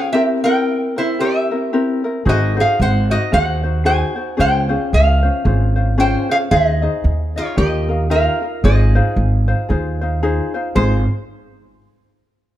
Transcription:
Already playing: C#4 F4 G#4 C5 F5
0.13 C4 E4 G4 A#4 E5
0.44 C4 E4 G4 A#4 G5
0.96 C4 E4 A#4 C5
1.19 C4 E4 G4 A#4 E5
1.51 C4 E4 A#4
1.73 C4 E4 G4 A#4
2.04 C4 E4 A#4
2.25 G#1 D#4 F#4 G#4 C5 D#5
2.57 D#4 F#4 G#4 C5
2.61 F5
2.80 G#1 C5 F#5
3.10 D#4 F#4 C5 D#5
3.32 D#2 D#4 F#4 G#4 C5 F#5
3.63 D#4 F#4 C5
3.85 D#4 F#4 G#4 C5 G#5
4.16 D#4 F#4 C5
4.37 C#2 C#4 F4 G#4 C5 G5
4.69 C#4 F4 G#4 C5
4.93 C#2 G#4 F5
5.22 C#4 F4 C5
5.44 G#1 C#4 F4 G#4 C5
5.76 C#4 F4 C5
5.98 C#4 F4 G#4 C5 G5
6.29 C#4 F4 G#4 C5 F5
6.51 D#2 D#4 G#4 C5 D#5 E5
6.68 D#5
6.82 D#4 G#4 C5 D#5
7.04 D#2
7.36 D#4 F4 G#4 C#5 D#5
7.57 D#2 D#4 F4 G4 A#4 D#5
7.89 D#4 F4 A#4
8.10 D#4 F4 G4 A#4 F5
8.42 D#4 F4 A#4
8.64 G#1 D#4 F4 G#4 C5 D#5
8.95 D#4 F4 G#4 C5
9.16 G#1
9.48 D#4 F4 C5
9.69 D#2 D#4 F4 G#4 C5
10.01 D#4 F4 C5
10.23 D#4 F4 G#4 C5
10.54 D#4 F4 C5
10.75 G#1 D#4 F4 G#4 C5

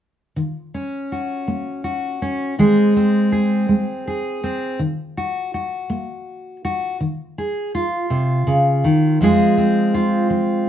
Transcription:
0.36 D#3
0.74 C#4
1.12 F#4
1.48 A#3
1.84 F#4
2.22 C#4
2.59 D#3 G#3 C4 G#4
2.96 C4
3.32 G#4
3.69 G#3
4.07 G#4
4.44 C4
4.79 D#3
5.17 F#4
5.54 F#4
5.90 A#3
6.65 F#4
7.00 D#3
7.38 G#4
7.75 F4
8.10 C3
8.47 C#3
8.84 D#3
9.21 F2 F3 G#3 C4 G#4
9.58 C4
9.94 F4
10.30 F3

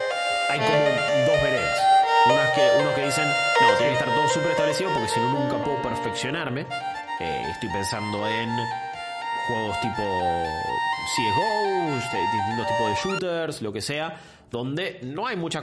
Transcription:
Already playing: C5
0.11 F5
0.60 A3
0.73 D5
0.85 D#5
0.98 F5
1.08 D5
1.34 D#5
1.57 F5
1.80 G5
2.05 A#4
2.30 D#5
2.55 D5
2.79 C5
3.04 F5
3.55 A#4
3.68 C5
3.79 D5
3.94 D#5
4.05 A#4
4.29 C5
4.57 D5
4.70 C5
4.85 A#4
4.97 A4
5.11 A#4
5.36 D4
5.63 A#3
6.70 F5
6.83 G5
6.95 A5
7.09 A#5
7.20 G5
7.44 A5
7.70 A#5
7.96 C6
8.21 A#4
8.47 A5
8.71 G5
8.96 F5
9.22 A#5
9.69 F5
9.84 G5
9.95 A5
10.06 A#5
10.19 G5
10.45 A5
10.69 A#5
10.93 C6
11.17 A#5
11.41 A5
11.64 G5
11.89 F5
12.15 A#5
12.38 G5
12.50 A5
12.63 D5 A#5
13.00 D6
13.11 F6

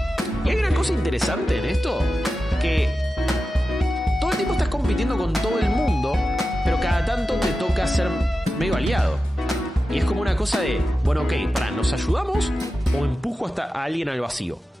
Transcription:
Already playing: E1 E5
0.18 A3 C#4 E4 F#4, snare, clap, closed hi-hat, tambourine
0.33 E1
0.45 A1, kick, open hi-hat
0.58 B1
0.70 C#2 B3 D#4 E4 F#4, kick, closed hi-hat
0.96 closed hi-hat
1.10 B1
1.22 C#5, snare, clap, closed hi-hat, tambourine
1.36 B3 D#4 E4 G#4
1.48 B1 B4, kick, closed hi-hat
1.74 kick, closed hi-hat
2.00 G#1 B3 D#4 E4 G#4, kick, closed hi-hat
2.26 C#5, snare, clap, closed hi-hat, tambourine
2.39 G#1
2.52 A1 B3 D#4 E4 F#4 D#5, kick, closed hi-hat
2.65 B1
2.78 C#2, kick, closed hi-hat
3.03 closed hi-hat
3.17 B1 B3 D#4 E4 F#4
3.29 snare, clap, closed hi-hat, tambourine
3.55 B1, kick, closed hi-hat
3.68 B3 D#4 E4 F#4
3.81 F#5, kick, closed hi-hat
4.06 G#1, kick, closed hi-hat
4.32 B3 D#4 E4 F#4, snare, clap, closed hi-hat, tambourine
4.46 G#1
4.58 F#1, kick, closed hi-hat
4.72 G#1
4.84 A1 B3 C#4 E4 F#4, kick, closed hi-hat
5.10 closed hi-hat
5.24 G#1
5.35 E5, snare, clap, closed hi-hat, tambourine
5.50 B3 C#4 E4 G#4
5.62 G#1 F#5, kick, closed hi-hat
5.88 G#5, kick, closed hi-hat
6.13 F#1 B3 C#4 E4 A4 F#5, kick, closed hi-hat
6.39 snare, clap, closed hi-hat, tambourine
6.53 F#1
6.65 F#1 B3 C#4 E4 F#4, kick, closed hi-hat
6.79 E1
6.91 F#1 E5, kick, closed hi-hat
7.17 closed hi-hat
7.30 E1 A3 C#4 E4 G#4
7.42 snare, clap, closed hi-hat, tambourine
7.69 F#1, kick, closed hi-hat
7.82 A3 C#4 E4 F#4
7.94 kick, closed hi-hat
8.20 E1, kick, closed hi-hat
8.46 A3 C#4 E4 A4, high tom, tambourine
8.60 E1, mid tom
8.72 A1, mid tom
8.86 B1, floor tom
8.98 C#2, kick, crash
9.24 closed hi-hat
9.37 B1 B3 D#4 E4 F#4
9.50 snare, clap, closed hi-hat, tambourine
9.76 B1, kick, closed hi-hat
9.89 B3 D#4 E4 G#4
10.02 kick, closed hi-hat
10.27 G#1, kick, closed hi-hat
10.53 B3 D#4 E4 F#4, snare, clap, closed hi-hat, tambourine
10.67 G#1
10.79 A1, kick, closed hi-hat
10.93 B1
11.05 C#2, kick, closed hi-hat
11.19 B3 D#4 E4 G#4
11.31 closed hi-hat
11.45 B1
11.56 snare, clap, closed hi-hat, tambourine
11.70 B3 D#4 E4 F#4
11.83 B1, kick, closed hi-hat
12.09 kick, closed hi-hat
12.34 G#1 B3 D#4 E4 G#4, kick, closed hi-hat
12.60 snare, tambourine
12.74 G#1
12.86 C#2 B3 D#4 E4 F#4, kick, crash, tambourine

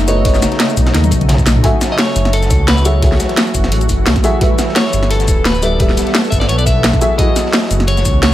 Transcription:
Already playing: F#1 C#3 A3 B3 D#4 F#4 A4 C#5 D#5
0.07 B3 F#4 A4 C#5 D#5, closed hi-hat, shaker
0.24 B3 F#4 A4 C#5 D#5, kick, closed hi-hat
0.34 snare, shaker
0.42 snare, closed hi-hat, shaker
0.52 snare, closed hi-hat
0.60 snare, closed hi-hat
0.68 closed hi-hat, shaker
0.77 B1, kick, closed hi-hat, shaker
0.86 snare
0.94 D#2, snare, closed hi-hat
1.04 closed hi-hat, high tom, shaker
1.11 B1, kick, closed hi-hat, shaker
1.21 closed hi-hat, mid tom
1.29 snare, closed hi-hat, mid tom
1.38 kick, shaker
1.46 snare, closed hi-hat, shaker
1.56 mid tom
1.63 E3 F#3 F#4 A4 E5 G#5, kick, closed hi-hat
1.81 snare, closed hi-hat, shaker
1.91 D#5, snare
1.98 C#5, snare, closed hi-hat, open hi-hat
2.08 snare
2.16 F#1, closed hi-hat, shaker
2.25 snare
2.33 A4, closed hi-hat
2.42 snare, closed hi-hat, shaker
2.51 C#2, kick, closed hi-hat, shaker
2.68 B4, snare, closed hi-hat
2.77 closed hi-hat, shaker
2.85 F#3 F#4 G#4 A4 C#5 E5, closed hi-hat, shaker
3.02 F#3 F#4 G#4 A4 E5, kick, closed hi-hat
3.12 snare
3.20 snare, closed hi-hat, shaker
3.29 snare, closed hi-hat
3.37 snare, closed hi-hat
3.47 closed hi-hat, shaker
3.54 F#1, kick, closed hi-hat, shaker
3.64 snare
3.72 A1, closed hi-hat
3.81 closed hi-hat, shaker
3.89 F#1, kick, closed hi-hat, shaker
4.06 C#2, snare, closed hi-hat
4.16 kick, snare, shaker
4.23 F#3 F#4 G#4 A4 E5, closed hi-hat, shaker
4.40 G3 B3 G4 A4 B4 E5, kick, closed hi-hat
4.58 snare, closed hi-hat, shaker
4.69 snare
4.75 C#5, snare, closed hi-hat, open hi-hat
4.86 snare
4.93 G1, closed hi-hat, shaker
5.03 snare
5.11 A4, closed hi-hat
5.20 snare, closed hi-hat, shaker
5.28 D1, kick, closed hi-hat, shaker
5.45 B4, snare, closed hi-hat
5.54 closed hi-hat, shaker
5.62 G3 G4 A4 B4 D5 E5, closed hi-hat, shaker
5.79 G3 G4 A4 B4 E5, kick, closed hi-hat
5.89 snare
5.97 snare, closed hi-hat, shaker
6.07 snare, closed hi-hat
6.14 snare, closed hi-hat
6.24 closed hi-hat, shaker
6.30 G1 E5, kick, closed hi-hat, shaker
6.40 D5, snare
6.49 B1 C#5, closed hi-hat
6.58 D5, closed hi-hat, shaker
6.66 E5, kick, closed hi-hat, shaker
6.84 snare, closed hi-hat
6.93 kick, snare, shaker
7.01 E3 F#3 A3 F#4 G#4 A4 E5, closed hi-hat, shaker
7.18 F#3 E4 F#4 G#4 A4 D#5, kick, closed hi-hat
7.36 snare, closed hi-hat, shaker
7.46 snare
7.53 snare, closed hi-hat, open hi-hat
7.63 snare
7.71 F#1, closed hi-hat, shaker
7.80 snare
7.87 C#5, closed hi-hat
7.97 snare, closed hi-hat, shaker
8.05 C#2, kick, closed hi-hat, shaker
8.22 C#5, snare, closed hi-hat

